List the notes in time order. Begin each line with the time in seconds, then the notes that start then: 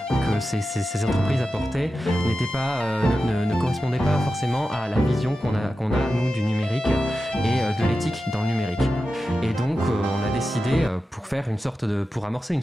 0.07 C2 C3 E3 A#3 C4 G4 G5
0.11 C2 C4 E4 A#4
0.33 F5
1.07 G1 G2 E3 A#3 C4 E4 G4 A#4 E5
1.57 C2 C3 C4 E4 A#4
1.82 D#2
1.88 D2
1.93 D#2
2.00 E2
2.05 F2 F3 A3 C4 F4 A4
2.09 C6
2.80 A#5
3.02 C2 C3 F3 A3 C4 F4 A4 A5
3.18 G5
3.30 F5
3.50 F2 F3 C4 F4 A4 A5
3.66 G5
3.78 F5
3.99 G1 G2 D3 G3 B3 D4 G4 B4 G5
4.73 E5
4.95 D2 D3 G3 B3 D4 G4 B4 D5
5.42 G1 G2 D4 G4 B4
5.90 C2 C3 F3 A#3 C4 F4 G4 A#4 C5
6.63 E5
6.84 C2 C3 E3 A#3 C4 E4 G4 A#4
7.32 G1 G2 C4 E4 A#4 G5
7.80 F2 D3 F3 A3 C4 D4 F4 A4 F5
8.78 C2 C3 D3 A3 C4 D4 F4 A4
9.04 D3 A#3 A#4
9.27 F2 F3 D4 F4 A4
9.54 C4 C5
9.76 F2 F3 G#3 C4 F4 G4 F5
10.02 C4 G4 G5
10.24 C2 C3 F3 G#3 C4 G4
10.51 G3 A#3 E4 E5
10.71 C2 C3 E3 A#3 C4 G4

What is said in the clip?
que ces, ces, entreprises apportaient n'était pas, ne, ne, correspondait pas forcément à la vision qu'on a, qu'on a, nous, du numérique et de l'éthique dans le numérique. Et donc, euh, on a décidé, euh, pour faire une sorte de, pour amorcer une